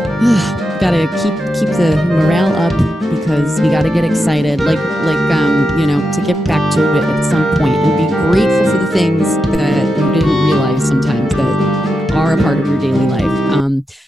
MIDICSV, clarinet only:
0, 0, Header, 1, 2, 480
1, 0, Start_track
1, 0, Key_signature, -2, "minor"
1, 0, Tempo, 536673
1, 736, Time_signature, 7, 3, 24, 8
1, 12166, End_track
2, 0, Start_track
2, 0, Title_t, "Clarinet"
2, 0, Program_c, 0, 71
2, 64, Note_on_c, 0, 74, 105
2, 544, Note_on_c, 0, 75, 100
2, 557, Note_off_c, 0, 74, 0
2, 767, Note_on_c, 0, 74, 124
2, 781, Note_off_c, 0, 75, 0
2, 1016, Note_off_c, 0, 74, 0
2, 1021, Note_on_c, 0, 74, 92
2, 1252, Note_on_c, 0, 72, 89
2, 1265, Note_off_c, 0, 74, 0
2, 1536, Note_on_c, 0, 74, 92
2, 1550, Note_off_c, 0, 72, 0
2, 1754, Note_on_c, 0, 75, 112
2, 1767, Note_off_c, 0, 74, 0
2, 1785, Note_on_c, 0, 74, 74
2, 1798, Note_off_c, 0, 75, 0
2, 1878, Note_on_c, 0, 75, 101
2, 1891, Note_off_c, 0, 74, 0
2, 2205, Note_on_c, 0, 74, 92
2, 2219, Note_off_c, 0, 75, 0
2, 2421, Note_off_c, 0, 74, 0
2, 2428, Note_on_c, 0, 67, 94
2, 2701, Note_on_c, 0, 69, 87
2, 2715, Note_off_c, 0, 67, 0
2, 2926, Note_on_c, 0, 70, 84
2, 2939, Note_off_c, 0, 69, 0
2, 3203, Note_on_c, 0, 72, 95
2, 3216, Note_off_c, 0, 70, 0
2, 3417, Note_off_c, 0, 72, 0
2, 3432, Note_on_c, 0, 74, 90
2, 3660, Note_on_c, 0, 72, 81
2, 3673, Note_off_c, 0, 74, 0
2, 3786, Note_on_c, 0, 70, 69
2, 3800, Note_off_c, 0, 72, 0
2, 3886, Note_off_c, 0, 70, 0
2, 4110, Note_on_c, 0, 70, 126
2, 4171, Note_on_c, 0, 72, 98
2, 4185, Note_off_c, 0, 70, 0
2, 4249, Note_on_c, 0, 70, 118
2, 4263, Note_off_c, 0, 72, 0
2, 5563, Note_off_c, 0, 70, 0
2, 5799, Note_on_c, 0, 67, 110
2, 6036, Note_off_c, 0, 67, 0
2, 6051, Note_on_c, 0, 70, 112
2, 6285, Note_on_c, 0, 74, 110
2, 6298, Note_off_c, 0, 70, 0
2, 6549, Note_on_c, 0, 70, 105
2, 6562, Note_off_c, 0, 74, 0
2, 6769, Note_off_c, 0, 70, 0
2, 6789, Note_on_c, 0, 69, 105
2, 7214, Note_off_c, 0, 69, 0
2, 7260, Note_on_c, 0, 70, 108
2, 7486, Note_on_c, 0, 72, 127
2, 7500, Note_off_c, 0, 70, 0
2, 7736, Note_off_c, 0, 72, 0
2, 7752, Note_on_c, 0, 70, 102
2, 7948, Note_off_c, 0, 70, 0
2, 7980, Note_on_c, 0, 69, 112
2, 8164, Note_off_c, 0, 69, 0
2, 8164, Note_on_c, 0, 69, 67
2, 8232, Note_on_c, 0, 67, 93
2, 8245, Note_off_c, 0, 69, 0
2, 8476, Note_on_c, 0, 69, 111
2, 8490, Note_off_c, 0, 67, 0
2, 8955, Note_on_c, 0, 67, 100
2, 8969, Note_off_c, 0, 69, 0
2, 9158, Note_on_c, 0, 66, 126
2, 9171, Note_off_c, 0, 67, 0
2, 9412, Note_on_c, 0, 67, 104
2, 9426, Note_off_c, 0, 66, 0
2, 9633, Note_off_c, 0, 67, 0
2, 9658, Note_on_c, 0, 70, 78
2, 9910, Note_on_c, 0, 69, 80
2, 9924, Note_off_c, 0, 70, 0
2, 10054, Note_off_c, 0, 69, 0
2, 10060, Note_on_c, 0, 69, 96
2, 10141, Note_on_c, 0, 67, 118
2, 10155, Note_off_c, 0, 69, 0
2, 10616, Note_on_c, 0, 69, 97
2, 10630, Note_off_c, 0, 67, 0
2, 10821, Note_on_c, 0, 70, 115
2, 10835, Note_off_c, 0, 69, 0
2, 11085, Note_on_c, 0, 69, 93
2, 11098, Note_off_c, 0, 70, 0
2, 11296, Note_on_c, 0, 67, 74
2, 11310, Note_off_c, 0, 69, 0
2, 11568, Note_off_c, 0, 67, 0
2, 11812, Note_on_c, 0, 67, 104
2, 12166, Note_off_c, 0, 67, 0
2, 12166, End_track
0, 0, End_of_file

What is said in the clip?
got to keep keep the morale up because we got to get excited. Like like um you know to get back to it at some point and be grateful for the things that you didn't realize sometimes that are a part of your daily life. Um